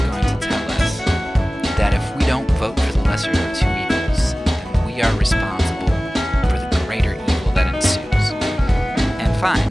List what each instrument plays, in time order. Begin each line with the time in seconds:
Already playing: steel-string acoustic guitar E3 G#3 B3 E4, tenor saxophone C#4
0.12 steel-string acoustic guitar E3 G#3 B3 E4, tenor saxophone B3, upright piano B4 E5 B5, muted upright bass stroke, closed hi-hat
0.22 upright bass G#1, steel-string acoustic guitar E2 B2 E3 G#3 B3 E4, tenor saxophone B3, upright piano B4 E5 B5, kick, snare
0.40 steel-string acoustic guitar E3 G#3 B3 E4, tenor saxophone E4, upright piano B4 E5 B5, muted upright bass stroke
0.50 upright bass D2, steel-string acoustic guitar E3 G#3 B3 E4, upright piano B4 E5 G#5, snare
0.69 upright bass G#1, steel-string acoustic guitar E3 G#3 B3 E4, upright piano B4 E5 G#5, snare
0.78 upright bass A1, steel-string acoustic guitar A2 E3 A3 C#4 E4, tenor saxophone E4, upright piano C#5 E5 A5, kick, crash
0.96 steel-string acoustic guitar A3 C#4 E4, tenor saxophone F#4, upright piano C#5 E5 F#5, muted upright bass stroke
1.07 upright bass E2, steel-string acoustic guitar E3 A3 C#4 E4, upright piano C#5 E5 A5, snare, open hi-hat
1.24 steel-string acoustic guitar A3 C#4 E4, upright piano C#5 E5 A5, muted upright bass stroke
1.35 upright bass F#2, steel-string acoustic guitar A2 E3 A3 C#4 E4, tenor saxophone E4, upright piano C#5 E5 A5, kick, open hi-hat
1.52 steel-string acoustic guitar A3 C#4 E4, upright piano C#5 E5 A5, muted upright bass stroke
1.63 upright bass E2, steel-string acoustic guitar E3 A3 C#4 E4, tenor saxophone C#4, upright piano C#5 E5 A5, snare, open hi-hat
1.82 upright bass D2, steel-string acoustic guitar A3 C#4 E4, upright piano C#5 E5 A5, kick
1.91 upright bass A1, steel-string acoustic guitar A2 E3 A3 C#4 E4, tenor saxophone B3, upright piano C#5 E5 A5, kick, open hi-hat
2.10 steel-string acoustic guitar A3 C#4 E4, upright piano C#5 E5 F#5, muted upright bass stroke
2.20 upright bass C#2, steel-string acoustic guitar E3 A3 C#4 E4, tenor saxophone A3, upright piano C#5 E5 A5, snare, open hi-hat
2.39 steel-string acoustic guitar A3 C#4 E4, upright piano C#5 E5 A5, muted upright bass stroke
2.49 upright bass D2, steel-string acoustic guitar A2 E3 A3 C#4 E4, upright piano C#5 E5 A5, kick, open hi-hat
2.66 steel-string acoustic guitar A3 C#4 E4, upright piano C#5 E5 G#5, muted upright bass stroke
2.76 upright bass C#2, steel-string acoustic guitar E3 A3 C#4 E4, upright piano C#5 E5 F#5, snare, open hi-hat
2.95 steel-string acoustic guitar A3 C#4 E4, upright piano C#5 E5 F#5, muted upright bass stroke, kick
3.05 upright bass A1, steel-string acoustic guitar A2 E3 A3 C#4 E4, tenor saxophone C#4, upright piano C#5 E5 B5, kick, open hi-hat
3.23 steel-string acoustic guitar A3 C#4 E4, tenor saxophone E4, upright piano C#5 E5 G#5, muted upright bass stroke
3.33 upright bass E2, steel-string acoustic guitar E3 A3 C#4 E4, upright piano C#5 A5, snare, open hi-hat
3.51 steel-string acoustic guitar A3 C#4 E4, upright piano C#5 E5 A5, muted upright bass stroke
3.61 upright bass F#2, steel-string acoustic guitar A2 E3 A3 C#4 E4, tenor saxophone F#4, upright piano C#5 E5 A5, kick, open hi-hat
3.79 steel-string acoustic guitar A3 C#4 E4, upright piano C#5 E5 A5, muted upright bass stroke
3.89 upright bass E2, steel-string acoustic guitar E3 A3 C#4 E4, tenor saxophone E4, upright piano C#5 E5, snare, open hi-hat
4.07 upright bass A#1, steel-string acoustic guitar A3 C#4 E4, tenor saxophone D#4, upright piano C#5 E5 B5, kick
4.17 upright bass B1, steel-string acoustic guitar B2 D#3 A3 B3 F#4, upright piano D#5 F#5 B5, kick, open hi-hat
4.36 steel-string acoustic guitar A3 B3 F#4, upright piano D#5 F#5 G#5, muted upright bass stroke
4.46 upright bass D#2, steel-string acoustic guitar D#3 A3 B3 F#4, upright piano D#5 F#5 G#5, snare, open hi-hat
4.64 steel-string acoustic guitar B3 F#4, upright piano D#5 F#5 B5, muted upright bass stroke
4.68 steel-string acoustic guitar A3
4.73 upright bass E2, steel-string acoustic guitar B2 D#3 A3 B3 F#4, upright piano D#5 F#5 A5, kick, open hi-hat
4.92 steel-string acoustic guitar A3 B3 F#4, upright piano D#5 F#5 A5, muted upright bass stroke
5.02 upright bass G#1, steel-string acoustic guitar D#3 A3 B3, upright piano D#5 F#5 B5, snare, open hi-hat
5.06 steel-string acoustic guitar F#4
5.19 steel-string acoustic guitar B3 F#4, upright piano D#5 F#5 C#6, muted upright bass stroke, kick
5.25 steel-string acoustic guitar A3
5.30 upright bass A1, steel-string acoustic guitar A2 E3 A3 C#4 E4, tenor saxophone E4, upright piano C#5 E5 A5, kick, open hi-hat
5.48 steel-string acoustic guitar C#4 E4, tenor saxophone F#4, upright piano C#5 E5 A5, muted upright bass stroke
5.52 steel-string acoustic guitar A3
5.58 upright bass E2, steel-string acoustic guitar E3 A3 C#4, upright piano C#5 E5 A5, snare, open hi-hat
5.63 steel-string acoustic guitar E4
5.77 steel-string acoustic guitar A3 C#4 E4, upright piano C#5 E5 A5, muted upright bass stroke
5.87 upright bass F#2, steel-string acoustic guitar A2 E3 A3 C#4 E4, tenor saxophone E4, upright piano C#5 E5 G#5, kick, open hi-hat
6.04 steel-string acoustic guitar A3 C#4 E4, upright piano C#5 E5 G#5, muted upright bass stroke
6.15 upright bass E2, steel-string acoustic guitar E3 A3 C#4 E4, tenor saxophone C#4, upright piano C#5 E5 A5, snare
6.33 upright bass C#2, steel-string acoustic guitar A3 C#4 E4, upright piano C#5 E5 A5, kick
6.43 upright bass B1, steel-string acoustic guitar B2 D#3 A3 B3 F#4, tenor saxophone B3, upright piano B4 D#5 F#5, kick, open hi-hat
6.61 steel-string acoustic guitar A3 B3 F#4, upright piano B4 D#5 F#5, muted upright bass stroke
6.71 upright bass D#2, steel-string acoustic guitar D#3 A3 B3 F#4, tenor saxophone A3, upright piano B4 D#5 G#5, snare, open hi-hat
6.89 steel-string acoustic guitar A3 B3 F#4, upright piano B4 D#5 F#5, muted upright bass stroke
6.99 upright bass E2, steel-string acoustic guitar B2 D#3 A3 B3 F#4, upright piano B4 D#5 F#5, kick, open hi-hat
7.18 steel-string acoustic guitar A3 B3 F#4, upright piano B4 D#5 A5, muted upright bass stroke
7.27 upright bass D#2, steel-string acoustic guitar D#3 A3 B3 F#4, upright piano B4 D#5 F#5, snare
7.46 steel-string acoustic guitar A3 B3 F#4, upright piano B4 D#5 F#5, muted upright bass stroke, kick
7.56 upright bass B1, steel-string acoustic guitar B2 D#3 A3 B3 F#4, tenor saxophone C#4, upright piano B4 D#5 F#5, kick, open hi-hat
7.73 steel-string acoustic guitar B3 F#4, tenor saxophone D#4, upright piano B4 D#5 A5, muted upright bass stroke
7.77 steel-string acoustic guitar A3
7.84 upright bass F#2, steel-string acoustic guitar D#3 A3 B3 F#4, upright piano B4 D#5 A5, snare, open hi-hat
8.03 steel-string acoustic guitar A3 B3 F#4, upright piano B4 D#5 G#5, muted upright bass stroke
8.11 upright bass G#2, steel-string acoustic guitar B2 D#3 A3 B3 F#4, tenor saxophone F#4, upright piano B4 D#5 F#5, kick, open hi-hat
8.30 steel-string acoustic guitar A3 B3 F#4, tenor saxophone D#4, upright piano B4 D#5 A5, muted upright bass stroke
8.40 upright bass F#2, steel-string acoustic guitar D#3 A3 B3 F#4, upright piano B4 D#5 G#5, snare, open hi-hat
8.58 upright bass D#2, steel-string acoustic guitar A3 B3 F#4, tenor saxophone C#4, upright piano B4 D#5 A5, kick
8.68 upright bass E1, steel-string acoustic guitar E2 B2 E3 G#3 B3 E4, tenor saxophone B3, upright piano B4 E5 G#5, kick, open hi-hat
8.86 steel-string acoustic guitar G#3 B3 E4, upright piano B4 E5 F#5, muted upright bass stroke
8.90 steel-string acoustic guitar E3
8.96 upright bass G#1, steel-string acoustic guitar E3 G#3 B3, tenor saxophone E4, upright piano B4 G#5, snare, open hi-hat
9.00 steel-string acoustic guitar E4
9.15 steel-string acoustic guitar E3 G#3 B3 E4, upright piano B4 E5 G#5, muted upright bass stroke
9.25 upright bass A1, steel-string acoustic guitar E2 B2 E3 G#3 B3 E4, upright piano B4 E5 G#5, kick, open hi-hat
9.43 steel-string acoustic guitar E3 G#3 B3 E4, upright piano B4 E5 G#5, muted upright bass stroke
9.53 upright bass G#1, steel-string acoustic guitar E3 G#3 B3 E4, upright piano B4 E5 G#5, snare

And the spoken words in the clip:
going to tell us that if we don't vote for the lesser of two evils, then we are responsible for the greater evil that ensues. And fine,